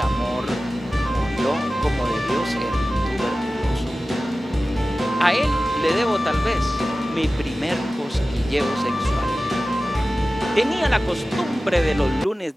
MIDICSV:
0, 0, Header, 1, 5, 480
1, 0, Start_track
1, 0, Key_signature, 0, "minor"
1, 0, Tempo, 450789
1, 35, Time_signature, 4, 2, 24, 8
1, 13034, End_track
2, 0, Start_track
2, 0, Title_t, "Harmonica"
2, 0, Program_c, 0, 22
2, 0, Note_on_c, 0, 72, 91
2, 484, Note_off_c, 0, 72, 0
2, 983, Note_on_c, 0, 74, 98
2, 1140, Note_on_c, 0, 72, 87
2, 1156, Note_off_c, 0, 74, 0
2, 1297, Note_on_c, 0, 67, 82
2, 1313, Note_off_c, 0, 72, 0
2, 1473, Note_on_c, 0, 72, 79
2, 1488, Note_off_c, 0, 67, 0
2, 1627, Note_off_c, 0, 72, 0
2, 1633, Note_on_c, 0, 74, 81
2, 1787, Note_off_c, 0, 74, 0
2, 1807, Note_on_c, 0, 72, 89
2, 1955, Note_off_c, 0, 72, 0
2, 1968, Note_on_c, 0, 67, 94
2, 2128, Note_on_c, 0, 72, 85
2, 2144, Note_off_c, 0, 67, 0
2, 2264, Note_off_c, 0, 72, 0
2, 2270, Note_on_c, 0, 74, 102
2, 2426, Note_off_c, 0, 74, 0
2, 2434, Note_on_c, 0, 72, 94
2, 2583, Note_on_c, 0, 67, 88
2, 2599, Note_off_c, 0, 72, 0
2, 2745, Note_on_c, 0, 72, 90
2, 2761, Note_off_c, 0, 67, 0
2, 2913, Note_on_c, 0, 74, 88
2, 2929, Note_off_c, 0, 72, 0
2, 3067, Note_off_c, 0, 74, 0
2, 3095, Note_on_c, 0, 72, 82
2, 3251, Note_on_c, 0, 67, 84
2, 3267, Note_off_c, 0, 72, 0
2, 3392, Note_off_c, 0, 67, 0
2, 3398, Note_on_c, 0, 72, 76
2, 3553, Note_on_c, 0, 69, 89
2, 3569, Note_off_c, 0, 72, 0
2, 4017, Note_off_c, 0, 69, 0
2, 5071, Note_on_c, 0, 69, 95
2, 5326, Note_on_c, 0, 72, 83
2, 5342, Note_off_c, 0, 69, 0
2, 5570, Note_on_c, 0, 74, 89
2, 5586, Note_off_c, 0, 72, 0
2, 5793, Note_off_c, 0, 74, 0
2, 5801, Note_on_c, 0, 72, 94
2, 6270, Note_on_c, 0, 74, 112
2, 6286, Note_off_c, 0, 72, 0
2, 7668, Note_off_c, 0, 74, 0
2, 9154, Note_on_c, 0, 74, 98
2, 9309, Note_off_c, 0, 74, 0
2, 9317, Note_on_c, 0, 72, 77
2, 9486, Note_on_c, 0, 74, 88
2, 9502, Note_off_c, 0, 72, 0
2, 9630, Note_off_c, 0, 74, 0
2, 9637, Note_on_c, 0, 74, 98
2, 9790, Note_off_c, 0, 74, 0
2, 9816, Note_on_c, 0, 72, 92
2, 9961, Note_off_c, 0, 72, 0
2, 9978, Note_on_c, 0, 74, 87
2, 10122, Note_off_c, 0, 74, 0
2, 10137, Note_on_c, 0, 74, 106
2, 10292, Note_on_c, 0, 72, 90
2, 10308, Note_off_c, 0, 74, 0
2, 10439, Note_off_c, 0, 72, 0
2, 10443, Note_on_c, 0, 74, 95
2, 10605, Note_on_c, 0, 69, 115
2, 10621, Note_off_c, 0, 74, 0
2, 12000, Note_off_c, 0, 69, 0
2, 12528, Note_on_c, 0, 67, 89
2, 12756, Note_off_c, 0, 67, 0
2, 12772, Note_on_c, 0, 69, 87
2, 12998, Note_off_c, 0, 69, 0
2, 13034, End_track
3, 0, Start_track
3, 0, Title_t, "Picked electric bass"
3, 0, Program_c, 1, 34
3, 25, Note_on_c, 1, 36, 80
3, 494, Note_off_c, 1, 36, 0
3, 502, Note_on_c, 1, 35, 91
3, 972, Note_off_c, 1, 35, 0
3, 982, Note_on_c, 1, 33, 78
3, 1452, Note_off_c, 1, 33, 0
3, 1459, Note_on_c, 1, 31, 75
3, 1930, Note_off_c, 1, 31, 0
3, 1942, Note_on_c, 1, 33, 85
3, 2411, Note_off_c, 1, 33, 0
3, 2423, Note_on_c, 1, 35, 92
3, 2892, Note_off_c, 1, 35, 0
3, 2914, Note_on_c, 1, 36, 76
3, 3377, Note_off_c, 1, 36, 0
3, 3387, Note_on_c, 1, 38, 76
3, 3854, Note_off_c, 1, 38, 0
3, 3866, Note_on_c, 1, 40, 87
3, 4333, Note_off_c, 1, 40, 0
3, 4344, Note_on_c, 1, 41, 87
3, 4812, Note_off_c, 1, 41, 0
3, 4829, Note_on_c, 1, 43, 83
3, 5295, Note_off_c, 1, 43, 0
3, 5310, Note_on_c, 1, 45, 79
3, 5775, Note_off_c, 1, 45, 0
3, 5787, Note_on_c, 1, 38, 79
3, 6254, Note_off_c, 1, 38, 0
3, 6278, Note_on_c, 1, 40, 97
3, 6740, Note_off_c, 1, 40, 0
3, 6750, Note_on_c, 1, 41, 82
3, 7216, Note_off_c, 1, 41, 0
3, 7232, Note_on_c, 1, 38, 81
3, 7697, Note_off_c, 1, 38, 0
3, 7707, Note_on_c, 1, 33, 86
3, 8175, Note_off_c, 1, 33, 0
3, 8192, Note_on_c, 1, 36, 94
3, 8415, Note_off_c, 1, 36, 0
3, 8670, Note_on_c, 1, 29, 76
3, 9137, Note_off_c, 1, 29, 0
3, 9157, Note_on_c, 1, 31, 86
3, 9621, Note_off_c, 1, 31, 0
3, 9635, Note_on_c, 1, 33, 90
3, 10100, Note_off_c, 1, 33, 0
3, 10115, Note_on_c, 1, 35, 87
3, 10581, Note_off_c, 1, 35, 0
3, 10595, Note_on_c, 1, 36, 80
3, 11061, Note_off_c, 1, 36, 0
3, 11079, Note_on_c, 1, 38, 88
3, 11544, Note_off_c, 1, 38, 0
3, 11556, Note_on_c, 1, 45, 77
3, 12023, Note_off_c, 1, 45, 0
3, 12041, Note_on_c, 1, 44, 98
3, 12506, Note_off_c, 1, 44, 0
3, 12515, Note_on_c, 1, 43, 77
3, 12983, Note_off_c, 1, 43, 0
3, 12990, Note_on_c, 1, 45, 87
3, 13034, Note_off_c, 1, 45, 0
3, 13034, End_track
4, 0, Start_track
4, 0, Title_t, "Muted picked electric bass strokes"
4, 8430, Note_on_c, 9, 29, 42
4, 8536, Note_off_c, 9, 29, 0
4, 13034, End_track
5, 0, Start_track
5, 0, Title_t, "Drums"
5, 21, Note_on_c, 9, 51, 95
5, 28, Note_on_c, 9, 36, 104
5, 127, Note_off_c, 9, 51, 0
5, 135, Note_off_c, 9, 36, 0
5, 266, Note_on_c, 9, 51, 61
5, 373, Note_off_c, 9, 51, 0
5, 506, Note_on_c, 9, 51, 82
5, 520, Note_on_c, 9, 38, 105
5, 612, Note_off_c, 9, 51, 0
5, 627, Note_off_c, 9, 38, 0
5, 747, Note_on_c, 9, 51, 68
5, 854, Note_off_c, 9, 51, 0
5, 986, Note_on_c, 9, 51, 84
5, 987, Note_on_c, 9, 36, 98
5, 1093, Note_off_c, 9, 36, 0
5, 1093, Note_off_c, 9, 51, 0
5, 1223, Note_on_c, 9, 51, 68
5, 1226, Note_on_c, 9, 36, 83
5, 1330, Note_off_c, 9, 51, 0
5, 1332, Note_off_c, 9, 36, 0
5, 1463, Note_on_c, 9, 51, 91
5, 1478, Note_on_c, 9, 38, 96
5, 1569, Note_off_c, 9, 51, 0
5, 1584, Note_off_c, 9, 38, 0
5, 1709, Note_on_c, 9, 51, 69
5, 1815, Note_off_c, 9, 51, 0
5, 1943, Note_on_c, 9, 51, 102
5, 1947, Note_on_c, 9, 36, 117
5, 2049, Note_off_c, 9, 51, 0
5, 2053, Note_off_c, 9, 36, 0
5, 2185, Note_on_c, 9, 51, 71
5, 2291, Note_off_c, 9, 51, 0
5, 2429, Note_on_c, 9, 51, 83
5, 2444, Note_on_c, 9, 38, 101
5, 2536, Note_off_c, 9, 51, 0
5, 2551, Note_off_c, 9, 38, 0
5, 2672, Note_on_c, 9, 51, 63
5, 2778, Note_off_c, 9, 51, 0
5, 2911, Note_on_c, 9, 36, 102
5, 2914, Note_on_c, 9, 51, 82
5, 3018, Note_off_c, 9, 36, 0
5, 3020, Note_off_c, 9, 51, 0
5, 3149, Note_on_c, 9, 36, 79
5, 3152, Note_on_c, 9, 51, 64
5, 3256, Note_off_c, 9, 36, 0
5, 3259, Note_off_c, 9, 51, 0
5, 3383, Note_on_c, 9, 51, 82
5, 3398, Note_on_c, 9, 38, 95
5, 3490, Note_off_c, 9, 51, 0
5, 3505, Note_off_c, 9, 38, 0
5, 3635, Note_on_c, 9, 51, 65
5, 3742, Note_off_c, 9, 51, 0
5, 3870, Note_on_c, 9, 36, 107
5, 3870, Note_on_c, 9, 51, 81
5, 3976, Note_off_c, 9, 36, 0
5, 3976, Note_off_c, 9, 51, 0
5, 4115, Note_on_c, 9, 51, 62
5, 4222, Note_off_c, 9, 51, 0
5, 4352, Note_on_c, 9, 51, 91
5, 4367, Note_on_c, 9, 38, 105
5, 4458, Note_off_c, 9, 51, 0
5, 4473, Note_off_c, 9, 38, 0
5, 4593, Note_on_c, 9, 51, 62
5, 4700, Note_off_c, 9, 51, 0
5, 4829, Note_on_c, 9, 36, 102
5, 4829, Note_on_c, 9, 51, 82
5, 4935, Note_off_c, 9, 36, 0
5, 4935, Note_off_c, 9, 51, 0
5, 5069, Note_on_c, 9, 36, 78
5, 5070, Note_on_c, 9, 51, 66
5, 5175, Note_off_c, 9, 36, 0
5, 5176, Note_off_c, 9, 51, 0
5, 5305, Note_on_c, 9, 51, 82
5, 5320, Note_on_c, 9, 38, 103
5, 5411, Note_off_c, 9, 51, 0
5, 5426, Note_off_c, 9, 38, 0
5, 5549, Note_on_c, 9, 51, 72
5, 5655, Note_off_c, 9, 51, 0
5, 5782, Note_on_c, 9, 51, 95
5, 5788, Note_on_c, 9, 36, 101
5, 5889, Note_off_c, 9, 51, 0
5, 5895, Note_off_c, 9, 36, 0
5, 6022, Note_on_c, 9, 51, 62
5, 6129, Note_off_c, 9, 51, 0
5, 6267, Note_on_c, 9, 51, 97
5, 6282, Note_on_c, 9, 38, 99
5, 6374, Note_off_c, 9, 51, 0
5, 6389, Note_off_c, 9, 38, 0
5, 6510, Note_on_c, 9, 51, 65
5, 6617, Note_off_c, 9, 51, 0
5, 6747, Note_on_c, 9, 51, 89
5, 6751, Note_on_c, 9, 36, 96
5, 6854, Note_off_c, 9, 51, 0
5, 6858, Note_off_c, 9, 36, 0
5, 6992, Note_on_c, 9, 36, 78
5, 6993, Note_on_c, 9, 51, 66
5, 7099, Note_off_c, 9, 36, 0
5, 7100, Note_off_c, 9, 51, 0
5, 7229, Note_on_c, 9, 51, 85
5, 7244, Note_on_c, 9, 38, 112
5, 7335, Note_off_c, 9, 51, 0
5, 7350, Note_off_c, 9, 38, 0
5, 7468, Note_on_c, 9, 51, 68
5, 7574, Note_off_c, 9, 51, 0
5, 7701, Note_on_c, 9, 51, 93
5, 7708, Note_on_c, 9, 36, 107
5, 7808, Note_off_c, 9, 51, 0
5, 7814, Note_off_c, 9, 36, 0
5, 7952, Note_on_c, 9, 51, 65
5, 8059, Note_off_c, 9, 51, 0
5, 8191, Note_on_c, 9, 51, 82
5, 8206, Note_on_c, 9, 38, 106
5, 8298, Note_off_c, 9, 51, 0
5, 8313, Note_off_c, 9, 38, 0
5, 8437, Note_on_c, 9, 51, 61
5, 8543, Note_off_c, 9, 51, 0
5, 8671, Note_on_c, 9, 51, 81
5, 8672, Note_on_c, 9, 36, 110
5, 8778, Note_off_c, 9, 36, 0
5, 8778, Note_off_c, 9, 51, 0
5, 8903, Note_on_c, 9, 51, 70
5, 8910, Note_on_c, 9, 36, 84
5, 9010, Note_off_c, 9, 51, 0
5, 9016, Note_off_c, 9, 36, 0
5, 9153, Note_on_c, 9, 51, 89
5, 9168, Note_on_c, 9, 38, 112
5, 9259, Note_off_c, 9, 51, 0
5, 9274, Note_off_c, 9, 38, 0
5, 9386, Note_on_c, 9, 51, 65
5, 9492, Note_off_c, 9, 51, 0
5, 9632, Note_on_c, 9, 51, 98
5, 9633, Note_on_c, 9, 36, 112
5, 9739, Note_off_c, 9, 51, 0
5, 9740, Note_off_c, 9, 36, 0
5, 9882, Note_on_c, 9, 51, 66
5, 9988, Note_off_c, 9, 51, 0
5, 10113, Note_on_c, 9, 51, 97
5, 10128, Note_on_c, 9, 38, 110
5, 10220, Note_off_c, 9, 51, 0
5, 10234, Note_off_c, 9, 38, 0
5, 10353, Note_on_c, 9, 51, 74
5, 10460, Note_off_c, 9, 51, 0
5, 10594, Note_on_c, 9, 36, 95
5, 10594, Note_on_c, 9, 51, 91
5, 10701, Note_off_c, 9, 36, 0
5, 10701, Note_off_c, 9, 51, 0
5, 10834, Note_on_c, 9, 51, 69
5, 10835, Note_on_c, 9, 36, 80
5, 10940, Note_off_c, 9, 51, 0
5, 10941, Note_off_c, 9, 36, 0
5, 11078, Note_on_c, 9, 51, 92
5, 11093, Note_on_c, 9, 38, 108
5, 11185, Note_off_c, 9, 51, 0
5, 11199, Note_off_c, 9, 38, 0
5, 11313, Note_on_c, 9, 51, 72
5, 11420, Note_off_c, 9, 51, 0
5, 11556, Note_on_c, 9, 36, 115
5, 11558, Note_on_c, 9, 51, 84
5, 11662, Note_off_c, 9, 36, 0
5, 11664, Note_off_c, 9, 51, 0
5, 11800, Note_on_c, 9, 51, 64
5, 11906, Note_off_c, 9, 51, 0
5, 12042, Note_on_c, 9, 51, 83
5, 12056, Note_on_c, 9, 38, 108
5, 12148, Note_off_c, 9, 51, 0
5, 12163, Note_off_c, 9, 38, 0
5, 12277, Note_on_c, 9, 51, 63
5, 12383, Note_off_c, 9, 51, 0
5, 12517, Note_on_c, 9, 36, 110
5, 12520, Note_on_c, 9, 51, 85
5, 12623, Note_off_c, 9, 36, 0
5, 12626, Note_off_c, 9, 51, 0
5, 12755, Note_on_c, 9, 51, 66
5, 12757, Note_on_c, 9, 36, 80
5, 12861, Note_off_c, 9, 51, 0
5, 12864, Note_off_c, 9, 36, 0
5, 12998, Note_on_c, 9, 51, 87
5, 13034, Note_off_c, 9, 51, 0
5, 13034, End_track
0, 0, End_of_file